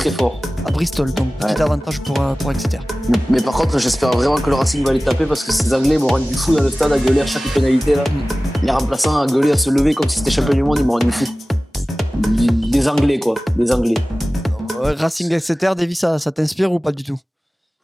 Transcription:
Already playing: synth texture A3 A4, ambient pad F#4 B4 E5, riser
0.08 low conga, shaker
0.19 kick, snare, shaker
0.33 analog synth bass G#1
0.43 analog synth bass F#1, cross-stick, open hi-hat, low conga, shaker
0.57 low conga, shaker
0.68 kick, claves, shaker
0.82 analog synth bass F#1
0.92 analog synth bass F#1, open hi-hat, shaker
1.07 analog synth bass F#1, shaker
1.17 kick, snare, shaker
1.31 analog synth bass F#1
1.42 open hi-hat, shaker
1.56 analog synth bass F#1, cross-stick, high conga, shaker
1.66 kick, shaker
1.91 analog synth bass F#1, open hi-hat, shaker
2.05 claves, shaker
2.16 kick, snare, shaker
2.30 analog synth bass G#1
2.40 analog synth bass F#1, open hi-hat, low conga, shaker
2.54 high conga, low conga, shaker
2.64 kick, shaker
2.79 analog synth bass F#1
2.89 analog synth bass F#1, cross-stick, open hi-hat, high conga, shaker
3.03 analog synth bass F#1, shaker
3.13 kick, snare, shaker
3.28 analog synth bass F#1, high conga
3.38 open hi-hat, claves, shaker
3.52 analog synth bass F#1, shaker
3.63 kick, shaker
3.88 analog synth bass F#1, open hi-hat, shaker
4.02 low conga, shaker
4.12 kick, snare, shaker
4.26 analog synth bass G#1
4.37 analog synth bass F#1, cross-stick, open hi-hat, low conga, shaker
4.51 low conga, shaker
4.61 kick, shaker
4.76 analog synth bass F#1, claves
4.86 analog synth bass F#1, open hi-hat, shaker
5.00 analog synth bass F#1, shaker
5.11 kick, snare, shaker
5.25 analog synth bass F#1
5.35 open hi-hat, shaker
5.49 analog synth bass F#1, cross-stick, high conga, shaker
5.60 kick, shaker
5.84 analog synth bass F#1, open hi-hat, shaker
5.99 shaker
6.09 kick, snare, claves, shaker
6.23 analog synth bass G#1
6.34 analog synth bass F#1, open hi-hat, low conga, shaker
6.47 high conga, low conga, shaker
6.58 kick, reverse cymbal, shaker
6.72 analog synth bass F#1
6.82 analog synth bass F#1, cross-stick, open hi-hat, high conga, shaker
6.97 analog synth bass F#1, shaker
7.07 kick, snare, shaker
7.21 analog synth bass F#1, high conga
7.32 open hi-hat, shaker
7.46 analog synth bass F#1, claves, shaker
7.57 kick, downlifter, shaker
7.81 analog synth bass F#1, open hi-hat, shaker
7.94 low conga, shaker
8.06 kick, snare, shaker
8.20 analog synth bass G#1, high conga
8.29 analog synth bass F#1, cross-stick, open hi-hat, low conga, shaker
8.44 low conga, shaker
8.55 kick, claves, shaker
8.69 analog synth bass F#1
8.79 analog synth bass A1, open hi-hat, shaker
8.94 shaker
9.04 kick, snare, shaker
9.28 open hi-hat, shaker
9.42 cross-stick, shaker
9.53 kick, shaker
9.78 analog synth bass F#1, open hi-hat, shaker
9.92 claves, shaker
10.02 kick, snare, shaker
10.16 analog synth bass G#1, high conga
10.27 analog synth bass F#1, open hi-hat, low conga, shaker
10.41 low conga, shaker
10.52 kick, shaker
10.66 analog synth bass F#1, high conga
10.76 analog synth bass A1, cross-stick, open hi-hat, shaker
10.90 shaker
11.00 kick, snare, shaker
11.15 high conga
11.25 open hi-hat, claves, shaker
11.40 shaker
11.50 kick, shaker
11.75 analog synth bass F#1, open hi-hat, shaker
11.89 low conga, shaker
11.99 kick, snare, shaker
12.13 analog synth bass G#1, high conga
12.24 analog synth bass F#1, cross-stick, open hi-hat, low conga, shaker
12.37 low conga, shaker
12.48 kick, shaker
12.62 analog synth bass F#1, claves
12.73 analog synth bass A1, open hi-hat, shaker
12.87 shaker
12.98 kick, snare, shaker
13.22 open hi-hat, shaker
13.36 cross-stick, shaker
13.47 kick, shaker
13.71 analog synth bass F#1, open hi-hat, shaker
13.85 shaker
13.96 kick, snare, claves, shaker
14.10 analog synth bass G#1, high conga
14.21 analog synth bass F#1, open hi-hat, low conga, shaker
14.35 low conga, shaker
14.45 kick, shaker
14.59 high conga
14.69 cross-stick, open hi-hat, shaker
14.84 analog synth bass E1, shaker

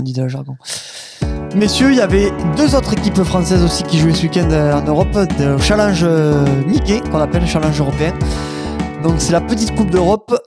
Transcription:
1.21 slap bass D2, tine electric piano D3 D4 F#4 A4 C#5, horn section D3 F#3 B4, clean electric guitar A3, kick, closed hi-hat
1.36 closed hi-hat
1.51 clean electric guitar C#4, closed hi-hat
1.65 slap bass D2, tine electric piano C#4 F4 A4 C#5, closed hi-hat
1.72 tine electric piano F#4
1.80 clean electric guitar F#4, snare, closed hi-hat
1.95 closed hi-hat
2.10 slap bass D2, clean electric guitar C#4, kick, closed hi-hat
2.23 tine electric piano D3 F#4 A4 C#5, closed hi-hat
2.38 slap bass D2, clean electric guitar A3, closed hi-hat
2.53 closed hi-hat
2.68 slap bass C#2, clean electric guitar F#4, kick, closed hi-hat
2.83 closed hi-hat
2.97 slap bass D2, clean electric guitar C#4, snare, closed hi-hat
3.12 closed hi-hat
3.26 slap bass C#2, clean electric guitar F#4, open hi-hat
3.41 closed hi-hat
3.55 slap bass D2, tine electric piano D3 D4 F#4 A4 C#5, clean electric guitar A3, kick, closed hi-hat
3.69 tine electric piano C#4 F#4 A4 C#5, closed hi-hat
3.84 clean electric guitar C#4, closed hi-hat
3.99 slap bass D2, closed hi-hat
4.13 clean electric guitar F#4, snare, closed hi-hat
4.28 closed hi-hat
4.42 slap bass D2, tine electric piano D3 F#4 A4 C#5, clean electric guitar C#4, kick, closed hi-hat
4.58 closed hi-hat
4.71 slap bass D2, clean electric guitar A3, closed hi-hat
4.86 closed hi-hat
5.01 slap bass C#2, clean electric guitar F#4, tine electric piano F#5, kick, closed hi-hat
5.16 closed hi-hat
5.30 slap bass D2, clean electric guitar C#4, tine electric piano E5, snare, closed hi-hat
5.44 tine electric piano D5, closed hi-hat
5.59 slap bass D2, tine electric piano D3 D4 F#4 A4 B4, clean electric guitar A3, kick, open hi-hat
5.74 closed hi-hat
5.88 clean electric guitar A3, closed hi-hat
6.02 closed hi-hat
6.17 clean electric guitar D4, closed hi-hat
6.31 slap bass D2, tine electric piano C#4 F#4 A4 B4, closed hi-hat
6.38 tine electric piano D4
6.46 clean electric guitar F#4, snare, closed hi-hat
6.61 closed hi-hat
6.76 slap bass D2, horn section F#3 D4 A4, clean electric guitar D4, kick, closed hi-hat
6.90 tine electric piano D4 F#4 A4 B4, closed hi-hat
7.04 slap bass D2, clean electric guitar A3, closed hi-hat
7.19 closed hi-hat
7.34 slap bass D2, clean electric guitar F#4, kick, closed hi-hat
7.48 closed hi-hat
7.63 slap bass C#2, clean electric guitar D4, snare, closed hi-hat
7.77 closed hi-hat
7.92 slap bass C#2, tine electric piano D3, clean electric guitar F#4, open hi-hat
8.07 closed hi-hat
8.21 slap bass D2, clean electric guitar A3, tine electric piano D4 F#4 A4 B4, kick, closed hi-hat
8.35 tine electric piano D4 F#4 A4 B4, closed hi-hat
8.50 clean electric guitar D4, closed hi-hat
8.65 slap bass D2, closed hi-hat
8.80 clean electric guitar F#4, snare, closed hi-hat
8.94 closed hi-hat
9.08 slap bass D2, tine electric piano D4 F#4 A4 B4, clean electric guitar D4, kick, closed hi-hat
9.23 closed hi-hat
9.37 slap bass D2, clean electric guitar A3, closed hi-hat
9.52 closed hi-hat
9.67 slap bass C#2, clean electric guitar F#4, closed hi-hat
9.82 closed hi-hat
9.96 slap bass D2, clean electric guitar D4, snare, closed hi-hat

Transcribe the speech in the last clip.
dit dans le jargon. Messieurs, il y avait deux autres équipes françaises aussi qui jouaient ce week-end en Europe, de challenge Mickey, qu'on appelle le challenge européen. Donc c'est la petite Coupe d'Europe.